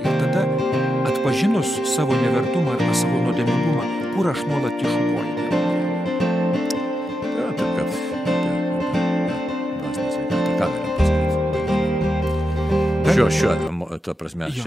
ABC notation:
X:1
M:4/4
L:1/16
Q:"Swing 16ths" 1/4=88
K:Eblyd
V:1 name="Steel-string acoustic guitar"
[C,E,B,CGc]3 [B,CGc] [C,E,B,CGc]2 [B,CGc] [B,CGc]2 [B,CGc] [B,CGc]2 [C,E,B,CGc]2 [B,CGc] [B,CGc] | [B,,F,B,DFB]3 [B,DFB] [B,,F,B,DFB]2 [B,DFB] [B,DFB]2 [B,DFB] [B,DFB]2 [B,,F,B,DFB]2 [B,DFB] [B,DFB] | [F,A,CDc]3 [CDc] [F,A,CDc]2 [A,CDc] [CDc]2 [CDc] [A,CDc]2 [F,A,CDc]2 [A,CDc] [CDc] | [F,A,CDc]3 [CDc] [F,A,CDc]2 [A,CDc] [CDc]2 [CDc] [A,CDc]2 [F,A,CDc]2 [A,CDc] [CDc] |
[E,G,B,Gc]3 [B,Gc] [E,G,B,Gc]2 [G,B,Gc] [B,Gc]2 [B,Gc] [G,B,Gc]2 [E,G,B,Gc]2 [G,B,Gc] [B,Gc] |]
V:2 name="Upright bass" clef=bass
z16 | z16 | z16 | z16 |
E,,6 E,,8- E,,2 |]